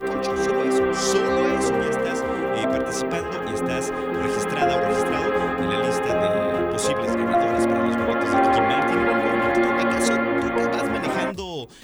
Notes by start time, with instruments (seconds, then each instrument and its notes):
Already playing: double bass section C2, cello section C2, sub bass C2, viola section C4 G4, felt piano E4 E5
0.14 analog synth bass C2, synth arpeggio sound C3, felt piano G4
0.39 analog synth bass C2, synth arpeggio sound E3
0.64 analog synth bass C2, synth arpeggio sound C4
0.88 analog synth bass C2, synth arpeggio sound E3
1.13 analog synth bass C2, synth arpeggio sound C3
1.39 analog synth bass C3
1.63 analog synth bass C3, synth arpeggio sound G3, felt piano A#3 A#4
1.88 analog synth bass C3
2.13 analog synth bass C2, synth arpeggio sound C3
2.38 analog synth bass C2, synth arpeggio sound E3
2.63 analog synth bass C2, synth arpeggio sound C4, felt piano E5
2.88 analog synth bass C2, synth arpeggio sound E3
3.12 sub bass F1, double bass section F1, cello section F2, analog synth bass F2, synth arpeggio sound F3, viola section C4 G#4, taiko
3.37 analog synth bass F3
3.61 analog synth bass F3, synth arpeggio sound C4
3.87 analog synth bass F3
4.11 analog synth bass F2, synth arpeggio sound F3
4.36 analog synth bass F2, synth arpeggio sound G#3
4.61 analog synth bass F2, synth arpeggio sound F4, felt piano F5
4.86 analog synth bass F2, synth arpeggio sound G#3
5.10 analog synth bass F2, synth arpeggio sound F3
5.35 analog synth bass F3
5.60 analog synth bass F3, synth arpeggio sound C4
5.84 analog synth bass F3
6.09 analog synth bass F2, synth arpeggio sound F3, felt piano D#5
6.34 analog synth bass F2, synth arpeggio sound G#3
6.59 analog synth bass F2, synth arpeggio sound F4
6.83 analog synth bass F2, synth arpeggio sound G#3, felt piano C5
7.08 sub bass A#1, double bass section A#1, cello section A#2, analog synth bass A#2, synth arpeggio sound A#3, viola section C#4 F4, taiko
7.33 analog synth bass A#3, felt piano F4 F5
7.58 analog synth bass A#3, synth arpeggio sound F4
7.83 analog synth bass A#3
8.08 analog synth bass A#2, synth arpeggio sound A#3
8.32 analog synth bass A#2, synth arpeggio sound C#4, felt piano G4 G5
8.57 analog synth bass A#2, synth arpeggio sound A#4
8.82 analog synth bass A#2, synth arpeggio sound C#4
9.07 analog synth bass A#2, synth arpeggio sound A#3
9.32 analog synth bass A#3
9.57 analog synth bass A#3, synth arpeggio sound F4
9.82 analog synth bass A#3
10.06 analog synth bass A#2, synth arpeggio sound A#3
10.31 analog synth bass A#2, synth arpeggio sound C#4
10.56 analog synth bass A#2, synth arpeggio sound A#4
10.81 analog synth bass A#2, synth arpeggio sound C#4
11.05 analog synth bass C2, sub bass C2, double bass section C2, synth arpeggio sound C3, cello section C3, viola section C4 D#4, taiko